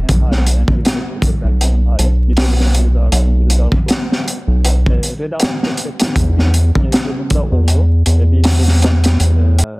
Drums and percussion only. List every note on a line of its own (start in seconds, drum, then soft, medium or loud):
0.09 kick medium
0.09 closed hi-hat medium
0.32 snare soft
0.47 closed hi-hat medium
0.68 kick medium
0.85 snare loud
0.85 closed hi-hat medium
1.22 kick loud
1.22 closed hi-hat medium
1.61 closed hi-hat medium
1.99 closed hi-hat medium
2.37 snare loud
2.37 open hi-hat medium
2.60 snare soft
2.75 closed hi-hat medium
3.12 closed hi-hat medium
3.50 closed hi-hat medium
3.72 kick medium
3.88 snare loud
3.88 closed hi-hat medium
4.12 snare soft
4.28 closed hi-hat medium
4.65 closed hi-hat medium
4.86 kick medium
5.03 closed hi-hat medium
5.40 snare loud
5.40 closed hi-hat medium
5.63 snare soft
5.77 closed hi-hat medium
6.00 snare medium
6.00 closed hi-hat medium
6.16 kick loud
6.16 closed hi-hat medium
6.39 snare soft
6.54 closed hi-hat medium
6.75 kick loud
6.92 snare loud
6.92 closed hi-hat medium
7.30 kick medium
7.30 closed hi-hat medium
7.68 closed hi-hat medium
8.06 closed hi-hat medium
8.44 snare loud
8.44 open hi-hat medium
8.68 snare soft
8.82 snare medium
8.82 closed hi-hat medium
9.04 snare loud
9.04 closed hi-hat medium
9.20 closed hi-hat medium
9.59 closed hi-hat medium